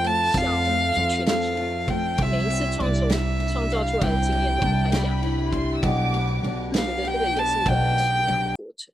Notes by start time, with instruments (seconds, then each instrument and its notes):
Already playing: upright bass F2, steel-string acoustic guitar F3 C4 F4
0.03 steel-string acoustic guitar A3, violin A5, ride
0.34 upright bass F2, steel-string acoustic guitar F3 F4, violin F5, kick, ride
0.65 steel-string acoustic guitar A3, ride
0.95 upright bass F2, steel-string acoustic guitar C4, ride
1.26 steel-string acoustic guitar A3, violin F5, snare, ride
1.57 steel-string acoustic guitar F4, ride
1.88 steel-string acoustic guitar A3, violin G5, kick, ride
2.18 upright bass C2, steel-string acoustic guitar C3 E4, violin E5, kick, ride
2.50 steel-string acoustic guitar G3, ride
2.80 upright bass C2, steel-string acoustic guitar D4, violin D5, ride
3.10 steel-string acoustic guitar G3, violin E5, snare, ride
3.40 ride
3.71 steel-string acoustic guitar G3, violin F5, ride
4.01 upright bass C2, steel-string acoustic guitar C3 E4, violin G5, kick, ride
4.32 steel-string acoustic guitar G3, ride
4.62 upright bass C2, steel-string acoustic guitar D4, violin section A5, kick, ride
4.92 steel-string acoustic guitar G3, violin section B5, snare, ride
5.22 steel-string acoustic guitar E4, ride
5.52 steel-string acoustic guitar G3, violin section C6, kick, ride
5.75 violin section E6
5.82 upright bass B1, steel-string acoustic guitar B2 G4, violin section D6, kick, ride
6.13 steel-string acoustic guitar B3, ride
6.43 upright bass B1, steel-string acoustic guitar D4, ride
6.74 steel-string acoustic guitar B3, violin F5, snare, ride
7.04 steel-string acoustic guitar G4, violin G5, ride
7.35 steel-string acoustic guitar B3, violin A5, ride
7.66 upright bass B1, steel-string acoustic guitar B2 G4, violin G5, kick, ride
7.96 steel-string acoustic guitar B3, ride
8.27 upright bass B1, steel-string acoustic guitar D4, ride